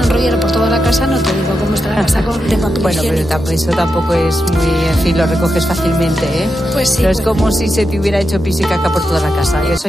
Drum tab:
HH |x-xx-x|xxxxxx|xxxxxx|xxxxxx|
CP |---x--|------|------|------|
SD |------|---r--|---r--|---r--|
BD |o-o--o|o----o|o----o|o----o|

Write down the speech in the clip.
a enrollar por toda la casa, no te digo cómo está la casa con- de papel Bueno, pero tampoco- eso tampoco es muy, en fin, lo recoges fácilmente, ¿eh? Pues sí, No es bueno. como si se te hubiera hecho pis y caca por toda la casa, que eso